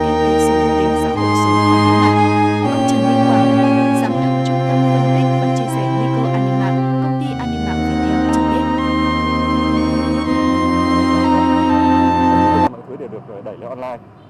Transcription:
Already playing: D#2 D#4 A#4 G5
1.18 G#2 D#4 G#4 C6
2.15 G#5
2.64 A#2 C#4 G4 G5
3.63 G#5
4.14 C3 C4 F4 G5
5.70 C3 C4 E4
6.24 F4
6.78 G4
7.28 D#2 F#5
7.80 C4 D#4
8.29 A#5
8.78 D#2 C6
9.28 C4 D#4
9.77 C#6
10.26 F2 C4 D#4 C6
10.76 C4 D#4
11.24 A#5
11.69 F2 A5
12.16 C4 D#4

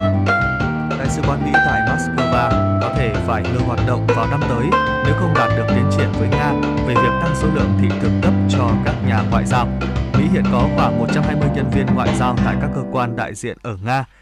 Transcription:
Already playing: G2
0.13 B3 E4 G4
0.26 F5, cross-stick, ride
0.39 C2, kick, ride
0.60 D#2 D#3 A#3 D#4 G4, kick, cross-stick, ride
0.91 cross-stick, ride
1.02 D#2 A#3 D#4, kick, ride
1.06 G4
1.23 D2 A#2, kick, cross-stick, ride
1.40 A#3 D#4 G4
1.54 G5, cross-stick, ride
1.68 kick, ride
1.86 E2 E3 A#3 C4 G4, kick, cross-stick, ride
2.18 E5, cross-stick, ride
2.32 A#3 C4 G4, kick, ride
2.50 G2 E3, kick, cross-stick, ride
2.81 A#3 C4 G4, cross-stick, ride
2.93 C2, kick, ride
3.14 F2 F3 C4 E4 A4, kick, cross-stick, ride
3.44 cross-stick, ride
3.57 F2 C4 E4 A4, kick, ride
3.77 A1 C3, kick, cross-stick, ride
4.08 C4 E4 A4 B4, cross-stick, ride
4.23 kick, ride
4.40 D2 D3 C4 F#4 A4, kick, cross-stick, ride
4.72 C5, cross-stick, ride
4.86 C4 F#4 A4, kick, ride
5.05 A1 A2, kick, cross-stick, ride
5.22 C4 F#4 A4
5.35 D5, cross-stick, ride
5.48 A1, kick, ride
5.68 G1 G3 B3 D4 A4, kick, cross-stick, ride
5.98 cross-stick, ride
6.11 G1 B3 D4 A4, kick, ride
6.32 D2 D3 B4, kick, cross-stick, ride
6.49 B3 D4 A4
6.63 cross-stick, ride
6.77 kick, ride
6.95 C2 C3 G3 E4 C5, kick, cross-stick, ride
7.26 cross-stick, ride
7.40 G3 B3 E4, kick, ride
7.59 G2, kick, cross-stick, ride
7.76 G3 E4
7.90 cross-stick, ride
8.02 G2, kick, ride
8.22 G2 C3 G3 B3 E4, kick, cross-stick, ride
8.53 cross-stick, ride
8.66 C2 G3 B3 E4, kick, ride
8.86 E1 G2, kick, cross-stick, ride
9.03 G1 G3 B3 E4
9.16 A1, cross-stick, ride
9.29 B1 G3 B3 E4, kick, ride
9.50 C2 C3, kick, cross-stick, ride
9.81 G3 B3 E4, cross-stick, ride
9.96 kick, ride
10.14 C2 G2 G3 B3 E4, kick, cross-stick, ride
10.45 cross-stick, ride
10.57 C2 G3 A#3 D4, kick, ride
10.77 D#2 D#3, kick, cross-stick, ride
11.08 G3 A#3 D4, cross-stick, ride
11.23 kick, ride
11.41 D2 A#2, kick, high tom
11.58 mid tom
11.71 G3 A#3 D4, kick
11.87 G3 B3 E4, floor tom
12.05 C2 C3 G3 B3 E4, kick, snare
12.37 C2 C3 G3 B3 E4, kick, crash

